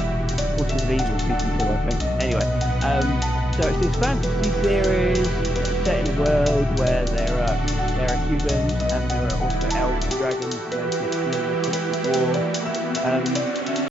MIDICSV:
0, 0, Header, 1, 7, 480
1, 0, Start_track
1, 0, Key_signature, 1, "minor"
1, 0, Tempo, 405405
1, 451, Time_signature, 4, 2, 24, 8
1, 16435, End_track
2, 0, Start_track
2, 0, Title_t, "Felt piano"
2, 0, Program_c, 0, 0
2, 0, Note_on_c, 0, 76, 87
2, 330, Note_off_c, 0, 76, 0
2, 452, Note_on_c, 0, 74, 88
2, 716, Note_off_c, 0, 74, 0
2, 822, Note_on_c, 0, 76, 89
2, 1082, Note_off_c, 0, 76, 0
2, 1172, Note_on_c, 0, 78, 84
2, 1436, Note_off_c, 0, 78, 0
2, 1541, Note_on_c, 0, 78, 81
2, 1802, Note_off_c, 0, 78, 0
2, 1893, Note_on_c, 0, 78, 92
2, 2251, Note_off_c, 0, 78, 0
2, 2373, Note_on_c, 0, 75, 89
2, 2636, Note_off_c, 0, 75, 0
2, 2741, Note_on_c, 0, 75, 81
2, 3002, Note_off_c, 0, 75, 0
2, 3094, Note_on_c, 0, 78, 85
2, 3357, Note_off_c, 0, 78, 0
2, 3462, Note_on_c, 0, 78, 80
2, 3722, Note_off_c, 0, 78, 0
2, 3813, Note_on_c, 0, 81, 83
2, 4170, Note_off_c, 0, 81, 0
2, 4292, Note_on_c, 0, 67, 86
2, 4556, Note_off_c, 0, 67, 0
2, 4659, Note_on_c, 0, 69, 85
2, 4921, Note_off_c, 0, 69, 0
2, 5011, Note_on_c, 0, 71, 88
2, 5276, Note_off_c, 0, 71, 0
2, 5380, Note_on_c, 0, 71, 84
2, 5641, Note_off_c, 0, 71, 0
2, 5733, Note_on_c, 0, 71, 85
2, 6091, Note_off_c, 0, 71, 0
2, 6213, Note_on_c, 0, 71, 93
2, 6476, Note_off_c, 0, 71, 0
2, 6582, Note_on_c, 0, 71, 83
2, 6842, Note_off_c, 0, 71, 0
2, 6933, Note_on_c, 0, 74, 91
2, 7196, Note_off_c, 0, 74, 0
2, 7302, Note_on_c, 0, 76, 78
2, 7562, Note_off_c, 0, 76, 0
2, 7652, Note_on_c, 0, 76, 94
2, 8010, Note_off_c, 0, 76, 0
2, 8133, Note_on_c, 0, 74, 96
2, 8396, Note_off_c, 0, 74, 0
2, 8501, Note_on_c, 0, 76, 84
2, 8762, Note_off_c, 0, 76, 0
2, 8852, Note_on_c, 0, 78, 87
2, 9116, Note_off_c, 0, 78, 0
2, 9221, Note_on_c, 0, 78, 85
2, 9482, Note_off_c, 0, 78, 0
2, 9573, Note_on_c, 0, 78, 92
2, 9930, Note_off_c, 0, 78, 0
2, 10050, Note_on_c, 0, 75, 93
2, 10315, Note_off_c, 0, 75, 0
2, 10419, Note_on_c, 0, 75, 85
2, 10681, Note_off_c, 0, 75, 0
2, 10770, Note_on_c, 0, 78, 91
2, 11035, Note_off_c, 0, 78, 0
2, 11139, Note_on_c, 0, 78, 84
2, 11401, Note_off_c, 0, 78, 0
2, 11490, Note_on_c, 0, 81, 89
2, 11849, Note_off_c, 0, 81, 0
2, 11970, Note_on_c, 0, 67, 92
2, 12235, Note_off_c, 0, 67, 0
2, 12340, Note_on_c, 0, 69, 88
2, 12601, Note_off_c, 0, 69, 0
2, 12689, Note_on_c, 0, 71, 92
2, 12955, Note_off_c, 0, 71, 0
2, 13059, Note_on_c, 0, 71, 80
2, 13320, Note_off_c, 0, 71, 0
2, 13410, Note_on_c, 0, 71, 88
2, 13769, Note_off_c, 0, 71, 0
2, 13890, Note_on_c, 0, 71, 93
2, 14155, Note_off_c, 0, 71, 0
2, 14259, Note_on_c, 0, 71, 85
2, 14520, Note_off_c, 0, 71, 0
2, 14612, Note_on_c, 0, 74, 92
2, 14876, Note_off_c, 0, 74, 0
2, 14980, Note_on_c, 0, 76, 86
2, 15241, Note_off_c, 0, 76, 0
2, 15334, Note_on_c, 0, 76, 94
2, 15691, Note_off_c, 0, 76, 0
2, 15812, Note_on_c, 0, 74, 96
2, 16076, Note_off_c, 0, 74, 0
2, 16179, Note_on_c, 0, 76, 87
2, 16435, Note_off_c, 0, 76, 0
2, 16435, End_track
3, 0, Start_track
3, 0, Title_t, "Supersaw synth"
3, 0, Program_c, 1, 81
3, 0, Note_on_c, 1, 64, 76
3, 0, Note_on_c, 1, 66, 68
3, 0, Note_on_c, 1, 67, 85
3, 411, Note_off_c, 1, 67, 0
3, 412, Note_off_c, 1, 64, 0
3, 452, Note_on_c, 1, 62, 75
3, 452, Note_on_c, 1, 69, 86
3, 2322, Note_off_c, 1, 66, 0
3, 2352, Note_off_c, 1, 62, 0
3, 2352, Note_off_c, 1, 69, 0
3, 2369, Note_on_c, 1, 59, 78
3, 2369, Note_on_c, 1, 71, 71
3, 2369, Note_on_c, 1, 78, 81
3, 2370, Note_on_c, 1, 75, 68
3, 4271, Note_off_c, 1, 59, 0
3, 4271, Note_off_c, 1, 71, 0
3, 4271, Note_off_c, 1, 75, 0
3, 4271, Note_off_c, 1, 78, 0
3, 4289, Note_on_c, 1, 67, 80
3, 4290, Note_on_c, 1, 66, 68
3, 4291, Note_on_c, 1, 64, 77
3, 8092, Note_off_c, 1, 66, 0
3, 8092, Note_off_c, 1, 67, 0
3, 8093, Note_off_c, 1, 64, 0
3, 8129, Note_on_c, 1, 66, 73
3, 8130, Note_on_c, 1, 62, 75
3, 8130, Note_on_c, 1, 69, 85
3, 10031, Note_off_c, 1, 62, 0
3, 10031, Note_off_c, 1, 66, 0
3, 10031, Note_off_c, 1, 69, 0
3, 10049, Note_on_c, 1, 71, 65
3, 10049, Note_on_c, 1, 75, 66
3, 10049, Note_on_c, 1, 78, 85
3, 10050, Note_on_c, 1, 59, 73
3, 11000, Note_off_c, 1, 75, 0
3, 11001, Note_off_c, 1, 59, 0
3, 11001, Note_off_c, 1, 71, 0
3, 11001, Note_off_c, 1, 78, 0
3, 11011, Note_on_c, 1, 66, 73
3, 11012, Note_on_c, 1, 69, 70
3, 11012, Note_on_c, 1, 74, 80
3, 11958, Note_off_c, 1, 66, 0
3, 11962, Note_off_c, 1, 69, 0
3, 11962, Note_off_c, 1, 74, 0
3, 11971, Note_on_c, 1, 67, 90
3, 11972, Note_on_c, 1, 52, 76
3, 11972, Note_on_c, 1, 64, 71
3, 11972, Note_on_c, 1, 66, 76
3, 15773, Note_off_c, 1, 52, 0
3, 15773, Note_off_c, 1, 64, 0
3, 15773, Note_off_c, 1, 67, 0
3, 15810, Note_on_c, 1, 50, 77
3, 15811, Note_on_c, 1, 62, 72
3, 15811, Note_on_c, 1, 69, 92
3, 16435, Note_off_c, 1, 50, 0
3, 16435, Note_off_c, 1, 62, 0
3, 16435, Note_off_c, 1, 66, 0
3, 16435, Note_off_c, 1, 69, 0
3, 16435, End_track
4, 0, Start_track
4, 0, Title_t, "Wobble bass"
4, 0, Program_c, 2, 39
4, 0, Note_on_c, 2, 28, 84
4, 429, Note_off_c, 2, 28, 0
4, 452, Note_on_c, 2, 26, 90
4, 2350, Note_off_c, 2, 26, 0
4, 2371, Note_on_c, 2, 35, 83
4, 4269, Note_off_c, 2, 35, 0
4, 4291, Note_on_c, 2, 28, 85
4, 8109, Note_off_c, 2, 28, 0
4, 8131, Note_on_c, 2, 26, 89
4, 10029, Note_off_c, 2, 26, 0
4, 10052, Note_on_c, 2, 35, 87
4, 10989, Note_off_c, 2, 35, 0
4, 11011, Note_on_c, 2, 26, 82
4, 11949, Note_off_c, 2, 26, 0
4, 16435, End_track
5, 0, Start_track
5, 0, Title_t, "Riser"
5, 0, Program_c, 3, 103
5, 11971, Note_on_c, 3, 60, 73
5, 16435, Note_off_c, 3, 60, 0
5, 16435, End_track
6, 0, Start_track
6, 0, Title_t, "Swell"
6, 0, Program_c, 4, 103
6, 11011, Note_on_c, 4, 60, 75
6, 11971, Note_off_c, 4, 60, 0
6, 16435, End_track
7, 0, Start_track
7, 0, Title_t, "Drums"
7, 341, Note_on_c, 9, 42, 63
7, 451, Note_off_c, 9, 42, 0
7, 451, Note_on_c, 9, 42, 72
7, 570, Note_off_c, 9, 42, 0
7, 691, Note_on_c, 9, 42, 49
7, 810, Note_off_c, 9, 42, 0
7, 820, Note_on_c, 9, 42, 36
7, 931, Note_off_c, 9, 42, 0
7, 931, Note_on_c, 9, 42, 76
7, 1049, Note_off_c, 9, 42, 0
7, 1171, Note_on_c, 9, 42, 45
7, 1289, Note_off_c, 9, 42, 0
7, 1411, Note_on_c, 9, 42, 76
7, 1529, Note_off_c, 9, 42, 0
7, 1651, Note_on_c, 9, 42, 50
7, 1769, Note_off_c, 9, 42, 0
7, 1891, Note_on_c, 9, 42, 79
7, 2010, Note_off_c, 9, 42, 0
7, 2260, Note_on_c, 9, 42, 57
7, 2371, Note_off_c, 9, 42, 0
7, 2371, Note_on_c, 9, 42, 73
7, 2489, Note_off_c, 9, 42, 0
7, 2610, Note_on_c, 9, 42, 48
7, 2729, Note_off_c, 9, 42, 0
7, 2740, Note_on_c, 9, 42, 31
7, 2850, Note_off_c, 9, 42, 0
7, 2850, Note_on_c, 9, 42, 72
7, 2969, Note_off_c, 9, 42, 0
7, 3090, Note_on_c, 9, 42, 44
7, 3209, Note_off_c, 9, 42, 0
7, 3330, Note_on_c, 9, 42, 72
7, 3449, Note_off_c, 9, 42, 0
7, 3571, Note_on_c, 9, 42, 49
7, 3689, Note_off_c, 9, 42, 0
7, 3811, Note_on_c, 9, 42, 73
7, 3929, Note_off_c, 9, 42, 0
7, 4180, Note_on_c, 9, 42, 58
7, 4291, Note_off_c, 9, 42, 0
7, 4291, Note_on_c, 9, 42, 70
7, 4409, Note_off_c, 9, 42, 0
7, 4531, Note_on_c, 9, 42, 45
7, 4650, Note_off_c, 9, 42, 0
7, 4660, Note_on_c, 9, 42, 32
7, 4771, Note_off_c, 9, 42, 0
7, 4771, Note_on_c, 9, 42, 72
7, 4890, Note_off_c, 9, 42, 0
7, 5011, Note_on_c, 9, 42, 41
7, 5130, Note_off_c, 9, 42, 0
7, 5251, Note_on_c, 9, 42, 70
7, 5369, Note_off_c, 9, 42, 0
7, 5491, Note_on_c, 9, 42, 45
7, 5610, Note_off_c, 9, 42, 0
7, 5731, Note_on_c, 9, 42, 72
7, 5850, Note_off_c, 9, 42, 0
7, 6100, Note_on_c, 9, 42, 56
7, 6210, Note_off_c, 9, 42, 0
7, 6210, Note_on_c, 9, 42, 70
7, 6328, Note_off_c, 9, 42, 0
7, 6450, Note_on_c, 9, 42, 49
7, 6568, Note_off_c, 9, 42, 0
7, 6579, Note_on_c, 9, 42, 31
7, 6691, Note_off_c, 9, 42, 0
7, 6691, Note_on_c, 9, 42, 73
7, 6809, Note_off_c, 9, 42, 0
7, 6931, Note_on_c, 9, 42, 43
7, 7050, Note_off_c, 9, 42, 0
7, 7171, Note_on_c, 9, 42, 68
7, 7290, Note_off_c, 9, 42, 0
7, 7411, Note_on_c, 9, 42, 44
7, 7529, Note_off_c, 9, 42, 0
7, 7651, Note_on_c, 9, 42, 69
7, 7770, Note_off_c, 9, 42, 0
7, 8019, Note_on_c, 9, 42, 55
7, 8131, Note_off_c, 9, 42, 0
7, 8131, Note_on_c, 9, 42, 69
7, 8249, Note_off_c, 9, 42, 0
7, 8371, Note_on_c, 9, 42, 49
7, 8489, Note_off_c, 9, 42, 0
7, 8500, Note_on_c, 9, 42, 32
7, 8611, Note_off_c, 9, 42, 0
7, 8611, Note_on_c, 9, 42, 73
7, 8730, Note_off_c, 9, 42, 0
7, 8852, Note_on_c, 9, 42, 44
7, 8970, Note_off_c, 9, 42, 0
7, 9091, Note_on_c, 9, 42, 72
7, 9210, Note_off_c, 9, 42, 0
7, 9332, Note_on_c, 9, 42, 46
7, 9450, Note_off_c, 9, 42, 0
7, 9571, Note_on_c, 9, 42, 72
7, 9690, Note_off_c, 9, 42, 0
7, 9941, Note_on_c, 9, 42, 57
7, 10052, Note_off_c, 9, 42, 0
7, 10052, Note_on_c, 9, 42, 75
7, 10170, Note_off_c, 9, 42, 0
7, 10292, Note_on_c, 9, 42, 53
7, 10410, Note_off_c, 9, 42, 0
7, 10420, Note_on_c, 9, 42, 33
7, 10531, Note_off_c, 9, 42, 0
7, 10531, Note_on_c, 9, 42, 78
7, 10649, Note_off_c, 9, 42, 0
7, 10771, Note_on_c, 9, 42, 47
7, 10889, Note_off_c, 9, 42, 0
7, 11011, Note_on_c, 9, 42, 80
7, 11129, Note_off_c, 9, 42, 0
7, 11251, Note_on_c, 9, 42, 50
7, 11369, Note_off_c, 9, 42, 0
7, 11379, Note_on_c, 9, 42, 36
7, 11490, Note_off_c, 9, 42, 0
7, 11490, Note_on_c, 9, 42, 76
7, 11609, Note_off_c, 9, 42, 0
7, 11858, Note_on_c, 9, 42, 62
7, 11970, Note_off_c, 9, 42, 0
7, 11970, Note_on_c, 9, 42, 77
7, 12088, Note_off_c, 9, 42, 0
7, 12210, Note_on_c, 9, 42, 51
7, 12328, Note_off_c, 9, 42, 0
7, 12339, Note_on_c, 9, 42, 36
7, 12450, Note_off_c, 9, 42, 0
7, 12450, Note_on_c, 9, 42, 82
7, 12568, Note_off_c, 9, 42, 0
7, 12690, Note_on_c, 9, 42, 47
7, 12808, Note_off_c, 9, 42, 0
7, 12930, Note_on_c, 9, 42, 76
7, 13048, Note_off_c, 9, 42, 0
7, 13170, Note_on_c, 9, 42, 52
7, 13288, Note_off_c, 9, 42, 0
7, 13410, Note_on_c, 9, 42, 79
7, 13529, Note_off_c, 9, 42, 0
7, 13779, Note_on_c, 9, 42, 62
7, 13891, Note_off_c, 9, 42, 0
7, 13891, Note_on_c, 9, 42, 79
7, 14009, Note_off_c, 9, 42, 0
7, 14131, Note_on_c, 9, 42, 53
7, 14250, Note_off_c, 9, 42, 0
7, 14259, Note_on_c, 9, 42, 36
7, 14371, Note_off_c, 9, 42, 0
7, 14371, Note_on_c, 9, 42, 85
7, 14489, Note_off_c, 9, 42, 0
7, 14611, Note_on_c, 9, 42, 50
7, 14730, Note_off_c, 9, 42, 0
7, 14851, Note_on_c, 9, 42, 80
7, 14970, Note_off_c, 9, 42, 0
7, 15091, Note_on_c, 9, 42, 53
7, 15210, Note_off_c, 9, 42, 0
7, 15331, Note_on_c, 9, 42, 78
7, 15449, Note_off_c, 9, 42, 0
7, 15700, Note_on_c, 9, 42, 62
7, 15810, Note_off_c, 9, 42, 0
7, 15810, Note_on_c, 9, 42, 81
7, 15929, Note_off_c, 9, 42, 0
7, 16051, Note_on_c, 9, 42, 53
7, 16169, Note_off_c, 9, 42, 0
7, 16179, Note_on_c, 9, 42, 36
7, 16291, Note_off_c, 9, 42, 0
7, 16291, Note_on_c, 9, 42, 82
7, 16409, Note_off_c, 9, 42, 0
7, 16435, End_track
0, 0, End_of_file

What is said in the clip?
Forces of Evil season two, I think. Anyway, um, so it's this fantasy series set in a world where there are there are humans and there are also elves and dragons, and they seem to be in a constant war. Um,